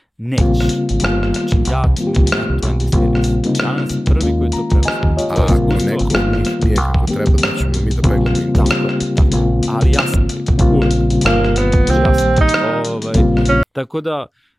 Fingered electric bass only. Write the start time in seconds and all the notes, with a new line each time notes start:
0.39 A#1
0.90 G#1
1.03 G1
1.53 A#1
1.67 C2
1.99 muted fingered electric bass stroke
2.17 C#2
2.50 C2
2.63 B1
2.94 A#1
3.90 muted fingered electric bass stroke
4.08 C#2
4.22 D#2
4.54 muted fingered electric bass stroke
4.72 C#2
4.86 muted fingered electric bass stroke
5.03 D#2
5.38 B1
5.49 A#1
6.01 G#1
6.14 G1
6.63 A#1
6.77 C2
7.09 muted fingered electric bass stroke
7.28 C#2
7.60 C2
7.73 B1
8.05 A#1
8.55 C2
9.01 muted fingered electric bass stroke
9.19 C#2
9.33 A#1
9.65 muted fingered electric bass stroke
9.83 C2
9.97 muted fingered electric bass stroke
10.14 G#1
10.49 B1
10.60 A#1
11.25 G1
11.88 C2
12.20 A#1
13.15 A#1